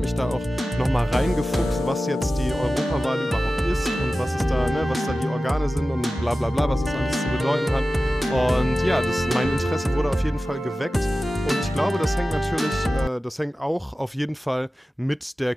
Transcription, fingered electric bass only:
X:1
M:4/4
L:1/16
Q:1/4=110
K:Gm
V:1 name="Fingered electric bass" clef=bass
B,,,3 B,,, z B,,, B,,2 B,,,2 z B,,,2 z3 | C,,3 C,, z C,, C,2 z2 C,,2 z C,, F,, =E,, | E,,3 E,, z E,, E,2 z2 E,,2 z E,, D,, ^C,, | C,,3 C,, z C,, C,2 z2 C,,2 z C,, F,,, ^F,,, |
F,,,3 F,,, z F,,, F,,2 z2 F,,,2 z4 | G,,,3 G,,, z G,,, G,,2 z2 G,,,2 z G,,, C,, ^C,, |]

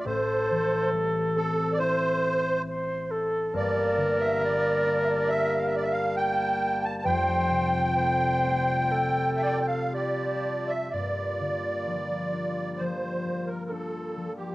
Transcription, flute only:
X:1
M:4/4
L:1/8
Q:1/4=67
K:Gdor
V:1 name="Flute"
A4- A z c A | B6- B z | c2 c2 A2 G2 | z8 |]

